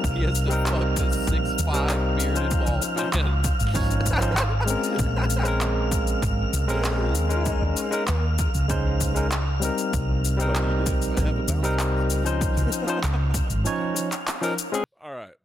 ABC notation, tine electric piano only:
X:1
M:4/4
L:1/16
Q:1/4=97
K:Dblyd
V:1 name="Tine electric piano"
[G,CEB]3 [G,CEB]8 [G,CEB]4 [F,DEc]- | [F,DEc]3 [F,DEc] z4 [F,DEd]3 [F,DEc] z2 [A,CDB]2- | [A,CDB]3 [A,CDB]8 [A,CDB]4 [A,DEB]- | [A,DEB]3 [A,DEB] z4 [A,DEc]3 [A,DEB] z2 [G,CEB]2- |
[G,CEB]3 [G,CEB]8 [G,CEB]4 [F,DEc]- | [F,DEc]3 [F,DEc] z4 [F,DEd]3 z2 [F,DEB] z [A,CDA] |]